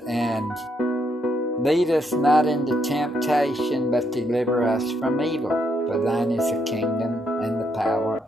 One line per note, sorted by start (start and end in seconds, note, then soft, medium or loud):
0.00 0.45 B3 medium
0.00 0.45 D#4 medium
0.00 0.45 F#4 medium
0.00 0.45 B4 medium
0.20 0.48 B5 medium
0.50 0.77 F#5 medium
0.79 1.16 B3 medium
0.79 1.16 D#4 medium
0.79 1.16 F#4 medium
0.79 1.16 B4 loud
1.23 1.97 B3 medium
1.23 1.97 D#4 medium
1.23 1.97 F#4 medium
1.23 1.97 B4 medium
2.12 2.24 B3 medium
2.12 2.24 D#4 medium
2.12 2.24 F#4 medium
2.12 2.24 B4 medium
2.26 2.63 B3 medium
2.26 2.63 D#4 medium
2.26 2.63 F#4 medium
2.26 2.63 B4 medium
2.71 3.07 B3 medium
2.71 3.07 D#4 medium
2.71 3.07 F#4 medium
2.71 3.07 B4 medium
3.15 3.52 B3 medium
3.15 3.52 D#4 medium
3.15 3.52 F#4 medium
3.15 3.52 B4 loud
3.59 4.33 B3 medium
3.59 4.32 D#4 medium
3.59 4.32 F#4 medium
3.59 4.33 B4 medium
4.47 4.59 B3 medium
4.47 4.59 D#4 medium
4.47 4.59 F#4 medium
4.47 4.59 B4 loud
4.62 4.99 B3 medium
4.62 4.99 D#4 medium
4.62 4.99 F#4 medium
4.62 4.99 B4 medium
5.06 5.43 B3 medium
5.06 5.43 D#4 medium
5.06 5.43 F#4 medium
5.06 5.43 B4 medium
5.50 5.87 B3 medium
5.50 5.87 E4 medium
5.50 5.87 G#4 medium
5.50 5.87 B4 medium
5.50 5.87 E5 medium
5.94 6.31 B3 medium
5.94 6.31 E4 medium
5.94 6.31 G#4 medium
5.94 6.31 B4 medium
5.94 6.31 C#5 medium
6.38 6.75 B3 medium
6.38 6.75 E4 medium
6.38 6.75 G#4 medium
6.38 6.75 B4 medium
6.38 6.75 E5 loud
6.82 7.19 B3 medium
6.82 7.19 E4 medium
6.82 7.19 G#4 medium
6.82 7.19 B4 medium
6.82 7.19 E5 loud
7.26 7.76 B3 medium
7.26 7.76 E4 medium
7.26 7.76 G#4 medium
7.26 7.76 B4 medium
7.26 7.76 E5 medium
7.85 8.19 C#4 medium
7.85 8.19 E4 medium
7.85 8.19 A4 medium
7.85 8.19 C#5 medium
7.85 8.19 E5 loud